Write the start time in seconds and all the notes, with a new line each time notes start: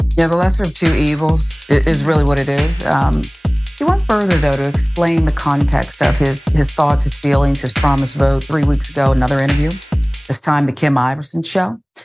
0.11 closed hi-hat
0.21 open hi-hat
0.32 closed hi-hat
0.43 kick, closed hi-hat
0.54 closed hi-hat
0.64 open hi-hat
0.76 closed hi-hat
0.86 kick, clap, closed hi-hat
0.97 closed hi-hat
1.07 open hi-hat
1.19 closed hi-hat
1.29 kick, closed hi-hat, ride
1.40 closed hi-hat
1.51 open hi-hat, ride
1.62 closed hi-hat
1.72 kick, closed hi-hat, ride
1.83 closed hi-hat
1.94 open hi-hat, ride
2.05 closed hi-hat
2.15 kick, closed hi-hat, ride
2.27 closed hi-hat
2.37 open hi-hat, ride
2.48 closed hi-hat
2.59 kick, clap, closed hi-hat, ride
2.70 closed hi-hat
2.80 open hi-hat, ride
2.91 closed hi-hat
3.02 kick, closed hi-hat, ride
3.13 closed hi-hat
3.23 open hi-hat, ride
3.35 closed hi-hat
3.45 kick, closed hi-hat, ride
3.56 closed hi-hat
3.67 open hi-hat, ride
3.78 closed hi-hat
3.88 kick, closed hi-hat, ride
3.99 closed hi-hat
4.10 open hi-hat, ride
4.21 closed hi-hat
4.31 kick, clap, closed hi-hat, ride
4.43 closed hi-hat
4.53 open hi-hat, ride
4.64 closed hi-hat
4.74 kick, closed hi-hat, ride
4.86 closed hi-hat
4.96 open hi-hat, ride
5.07 closed hi-hat
5.18 kick, closed hi-hat, ride
5.29 closed hi-hat
5.39 open hi-hat, ride
5.50 closed hi-hat
5.61 kick, closed hi-hat, ride
5.72 closed hi-hat
5.82 open hi-hat, ride
5.94 closed hi-hat
6.04 kick, clap, closed hi-hat, ride
6.15 closed hi-hat
6.25 open hi-hat, ride
6.37 closed hi-hat
6.47 kick, closed hi-hat, ride
6.58 closed hi-hat
6.69 open hi-hat, ride
6.80 closed hi-hat
6.90 kick, closed hi-hat, ride
7.02 closed hi-hat
7.12 open hi-hat, ride
7.23 closed hi-hat
7.33 kick, closed hi-hat, ride
7.45 closed hi-hat
7.55 open hi-hat, ride
7.66 closed hi-hat
7.76 kick, clap, closed hi-hat, ride
7.88 closed hi-hat
7.98 open hi-hat, ride
8.09 closed hi-hat
8.20 kick, closed hi-hat, ride
8.31 closed hi-hat
8.41 open hi-hat, ride
8.53 closed hi-hat
8.63 kick, closed hi-hat, ride
8.74 closed hi-hat
8.84 open hi-hat, ride
8.96 closed hi-hat
9.06 kick, closed hi-hat, ride
9.17 closed hi-hat
9.28 open hi-hat, ride
9.39 closed hi-hat
9.49 kick, clap, closed hi-hat, ride
9.61 closed hi-hat
9.71 open hi-hat, ride
9.82 closed hi-hat
9.92 kick, closed hi-hat, ride
10.04 closed hi-hat
10.14 open hi-hat, ride
10.25 closed hi-hat